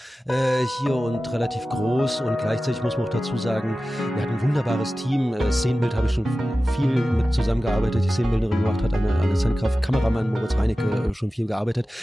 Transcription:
0.30 grand piano B4
0.86 synth keys D#3 B3 A#4, supersaw synth D#3 B3 F#4 A#4, grand piano D#5
1.14 grand piano E5
1.43 grand piano F#5
1.71 synth keys D#3 B3 A#4, grand piano F#5
1.99 grand piano D#5
2.27 grand piano D#5
2.43 synth keys D#3 B3 A#4
2.84 grand piano C#5
3.14 supersaw synth C#3 G#3 F#4 G#4, synth keys F#3 C#4 G#4
3.99 synth keys F#3 C#4 G#4
4.55 synth keys A#5
4.69 synth keys F#3 C#4 F#4
4.84 synth keys G#5
5.12 synth keys F#5
5.40 sub bass B1, synth keys D#3 B3 A#4, clean electric guitar F#3 A#3 D#4 A#4
5.54 muted clean electric guitar stroke
5.68 sub bass B2, muted clean electric guitar stroke
5.82 clean electric guitar F#3 A#3 D#4 A#4
5.97 sub bass B1, clean electric guitar F#3 A#3 D#4 A#4
6.11 muted clean electric guitar stroke
6.25 sub bass B2, synth keys D#3 B3 C#4, muted clean electric guitar stroke
6.39 sub bass B2, clean electric guitar F#3 A#3 D#4 A#4
6.53 sub bass B1, muted clean electric guitar stroke
6.67 clean electric guitar F#3 A#3 D#4 A#4
6.82 sub bass B2, clean electric guitar F#3 A#3 D#4 A#4
6.96 synth keys D#3 B3 A#4
7.10 sub bass B1, muted clean electric guitar stroke
7.24 muted clean electric guitar stroke
7.38 sub bass G1, clean electric guitar F#3 A#3 D#4 A#4
7.53 muted clean electric guitar stroke
7.67 sub bass F#1, clean electric guitar F#3 C#4 F#4 G#4, synth keys F#3 C#4 G#4
7.81 muted clean electric guitar stroke
7.95 sub bass F#2, muted clean electric guitar stroke
8.09 clean electric guitar F#3 C#4 F#4 G#4
8.23 sub bass F#1, clean electric guitar F#3 C#4 F#4 G#4
8.37 muted clean electric guitar stroke
8.51 sub bass F#2, synth keys F#3 C#4 E4, muted clean electric guitar stroke
8.66 sub bass F#2, clean electric guitar F#3 C#4 F#4 G#4
8.80 sub bass F#1, muted clean electric guitar stroke
8.94 clean electric guitar F#3 C#4 F#4 G#4
9.08 sub bass F#2, clean electric guitar F#3 C#4 F#4 G#4
9.22 synth keys F#3 C#4 G#4, muted clean electric guitar stroke
9.37 sub bass F#1
9.51 muted clean electric guitar stroke
9.64 sub bass C2, clean electric guitar F#3 C#4 F#4 G#4
9.79 muted clean electric guitar stroke
9.93 sub bass B1, synth keys D#3 B3 A#4, clean electric guitar A#3 D#4 F#4 A#4
10.07 muted clean electric guitar stroke
10.21 sub bass B2, muted clean electric guitar stroke
10.35 clean electric guitar A#3 D#4 F#4 A#4
10.49 sub bass B1, clean electric guitar A#3 D#4 F#4 A#4
10.64 muted clean electric guitar stroke
10.78 sub bass B2, synth keys D#3 B3 A#4, muted clean electric guitar stroke
10.92 sub bass B2, clean electric guitar A#3 D#4 F#4 A#4
11.06 sub bass B1, muted clean electric guitar stroke

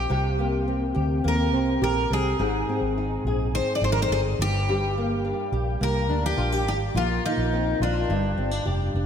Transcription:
Already playing: nylon-string guitar A#3 C4, steel-string acoustic guitar G4
0.10 fingered electric bass C2, nylon-string guitar C3 G4
0.39 nylon-string guitar A#3
0.68 nylon-string guitar C4
0.95 fingered electric bass D2, nylon-string guitar G4
1.24 fingered electric bass D#2, nylon-string guitar A#3, steel-string acoustic guitar A#4
1.53 fingered electric bass C2, nylon-string guitar C4
1.82 fingered electric bass A#1, nylon-string guitar G4, steel-string acoustic guitar A#4
2.11 fingered electric bass C2, nylon-string guitar C4, steel-string acoustic guitar G#4
2.39 fingered electric bass G#1, nylon-string guitar G#2 G#4
2.69 nylon-string guitar C4
2.81 fingered electric bass G#1
2.98 nylon-string guitar D#4
3.25 fingered electric bass A#1, nylon-string guitar G#4
3.55 nylon-string guitar C4, steel-string acoustic guitar C5
3.75 steel-string acoustic guitar D5
3.82 fingered electric bass G#1, nylon-string guitar D#4, steel-string acoustic guitar C5
3.92 steel-string acoustic guitar A#4
4.02 steel-string acoustic guitar C5
4.10 fingered electric bass G1, nylon-string guitar G#4, steel-string acoustic guitar C5
4.39 fingered electric bass G1, nylon-string guitar G2, steel-string acoustic guitar G4
4.68 nylon-string guitar G2 G4
4.98 nylon-string guitar A#3
5.25 nylon-string guitar D4
5.52 fingered electric bass A#1, nylon-string guitar G4
5.81 fingered electric bass C2, nylon-string guitar A#3, steel-string acoustic guitar A#4
6.09 fingered electric bass D2, nylon-string guitar D4
6.26 steel-string acoustic guitar G4
6.37 fingered electric bass A#1, nylon-string guitar F4
6.52 nylon-string guitar G4
6.66 fingered electric bass G#1, nylon-string guitar D4, steel-string acoustic guitar G4
6.95 fingered electric bass A#1, nylon-string guitar A#2 F4, steel-string acoustic guitar F4
7.25 nylon-string guitar A#3, steel-string acoustic guitar D#4
7.37 fingered electric bass A#1
7.53 nylon-string guitar C4
7.80 fingered electric bass A#1, steel-string acoustic guitar D4, nylon-string guitar F4
8.09 fingered electric bass G1, nylon-string guitar G2
8.37 fingered electric bass G1, nylon-string guitar C4
8.51 nylon-string guitar D4
8.65 fingered electric bass F1, nylon-string guitar G4
8.94 fingered electric bass F1, nylon-string guitar D4

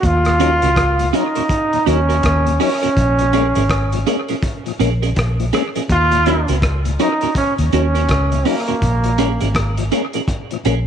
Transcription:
0.03 fingered electric bass D#2, trombone F4, kick, closed hi-hat
0.25 tonewheel organ D#2 A#2, cross-stick, closed hi-hat
0.40 tonewheel organ F#3 C#4 D#4, clean electric guitar C#4 F#4 A#4, closed hi-hat
0.62 fingered electric bass C#2, tonewheel organ D#2 A#2, clean electric guitar C#4 F#4 A#4, closed hi-hat
0.76 kick, cross-stick, closed hi-hat
0.99 tonewheel organ D#2 A#2, closed hi-hat
1.11 tonewheel organ F#3 C#4, clean electric guitar C#4 F#4 A#4, trombone F4, closed hi-hat
1.15 tonewheel organ D#4, trombone D#4
1.35 tonewheel organ D#2 A#2, clean electric guitar C#4 F#4 A#4, closed hi-hat
1.49 kick, closed hi-hat
1.73 tonewheel organ D#2 A#2, closed hi-hat
1.86 fingered electric bass D#2, tonewheel organ F#3 C#4 D#4, clean electric guitar C#4 F#4 A#4, trombone C#4, closed hi-hat
2.09 clean electric guitar C#4 F#4 A#4, closed hi-hat
2.23 fingered electric bass D#2, kick, cross-stick, closed hi-hat
2.46 tonewheel organ D#2 A#2, closed hi-hat
2.60 tonewheel organ F#3 C#4 D#4, clean electric guitar C#4 F#4 A#4, trombone C#4, open hi-hat
2.82 tonewheel organ D#2 A#2, clean electric guitar C#4 F#4 A#4, closed hi-hat
2.97 fingered electric bass A#1, kick, closed hi-hat
3.19 tonewheel organ A#2 F3, closed hi-hat
3.33 tonewheel organ G#3 A#3 C#4, clean electric guitar C#4 G#4 A#4, closed hi-hat
3.55 fingered electric bass G#1, tonewheel organ A#2 F3, clean electric guitar C#4 G#4 A#4, closed hi-hat
3.70 kick, cross-stick, closed hi-hat
3.92 tonewheel organ A#2 F3, closed hi-hat
4.07 tonewheel organ G#3 A#3 C#4, clean electric guitar C#4 G#4 A#4, closed hi-hat
4.28 tonewheel organ A#2 F3, clean electric guitar C#4 G#4 A#4, closed hi-hat
4.43 kick, closed hi-hat
4.66 tonewheel organ A#2 F3, closed hi-hat
4.79 fingered electric bass A#1, tonewheel organ G#3 A#3 C#4, clean electric guitar C#4 G#4 A#4, closed hi-hat
5.02 clean electric guitar C#4 G#4 A#4, closed hi-hat
5.16 fingered electric bass A#1, kick, cross-stick, closed hi-hat
5.40 tonewheel organ A#2 F3, closed hi-hat
5.53 tonewheel organ G#3 A#3 C#4, clean electric guitar C#4 G#4 A#4, cross-stick, closed hi-hat
5.75 tonewheel organ A#2 F3, clean electric guitar C#4 G#4 A#4, closed hi-hat
5.89 fingered electric bass D#2, trombone F4, kick, closed hi-hat
6.11 tonewheel organ D#2 A#2, closed hi-hat
6.26 tonewheel organ F#3 C#4 D#4, clean electric guitar C#4 F#4 A#4, closed hi-hat
6.48 fingered electric bass C#2, tonewheel organ D#2 A#2, clean electric guitar C#4 F#4 A#4, closed hi-hat
6.62 kick, cross-stick, closed hi-hat
6.85 tonewheel organ D#2 A#2, closed hi-hat
6.99 tonewheel organ F#3 C#4 D#4, clean electric guitar C#4 F#4 A#4, trombone D#4, closed hi-hat
7.21 tonewheel organ D#2 A#2, clean electric guitar C#4 F#4 A#4, closed hi-hat
7.35 trombone C#4, kick, closed hi-hat
7.58 fingered electric bass D#2, tonewheel organ D#2 A#2, closed hi-hat
7.72 fingered electric bass D#2, tonewheel organ F#3 C#4 D#4, clean electric guitar C#4 F#4 A#4, trombone C#4, closed hi-hat
7.95 clean electric guitar C#4 F#4 A#4, closed hi-hat
8.09 fingered electric bass C#2, kick, cross-stick, closed hi-hat
8.32 tonewheel organ D#2 A#2, closed hi-hat
8.45 tonewheel organ F#3 C#4 D#4, trombone A#3, clean electric guitar C#4 F#4 A#4, open hi-hat
8.68 tonewheel organ D#2 A#2, clean electric guitar C#4 F#4 A#4, closed hi-hat
8.82 fingered electric bass A#1, kick, closed hi-hat
9.04 tonewheel organ A#2 F3, closed hi-hat
9.18 tonewheel organ G#3 A#3 C#4, clean electric guitar C#4 G#4 A#4, closed hi-hat
9.41 fingered electric bass G#1, tonewheel organ A#2 F3, clean electric guitar C#4 G#4 A#4, closed hi-hat
9.55 kick, cross-stick, closed hi-hat
9.77 tonewheel organ A#2 F3, closed hi-hat
9.92 tonewheel organ G#3 A#3 C#4, clean electric guitar C#4 G#4 A#4, closed hi-hat
10.13 tonewheel organ A#2 F3, clean electric guitar C#4 G#4 A#4, closed hi-hat
10.28 kick, closed hi-hat
10.51 tonewheel organ A#2 F3, closed hi-hat
10.65 fingered electric bass A#1, tonewheel organ G#3 A#3 C#4, clean electric guitar C#4 G#4 A#4, closed hi-hat

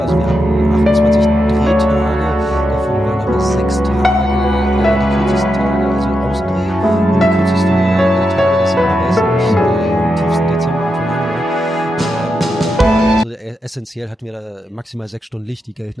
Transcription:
Already playing: grand piano D4
0.07 cello section D2, analog synth pad C#3 F#4 A4, grand piano C#3 E3 F#3
0.86 grand piano D5
1.67 grand piano C#5
2.47 cello section C#2
2.87 cello section G#2
3.27 cello section C#2, analog synth pad C#3 C#4 B4, grand piano F#3 B3 C#4
4.05 grand piano F#5
4.84 grand piano E5
5.26 grand piano F#3 B3 C#4
6.43 cello section F#2, analog synth pad F#3 E4 A5
6.83 grand piano G#3 A3 E4
7.21 grand piano E5
7.99 grand piano C#5
8.38 grand piano C#5
8.77 cello section E2, grand piano B4
9.17 cello section B2, grand piano A4
9.57 cello section E2, grand piano F#3 G#3 D4 G#4, analog synth pad B3 D4 G#4
9.61 analog synth pad E3
12.00 snare
12.41 snare
12.61 snare
12.79 cello section A2, grand piano A3 B3 E4 B4, analog synth pad A3 B3 E4, violin section A5, kick, crash
13.20 ride

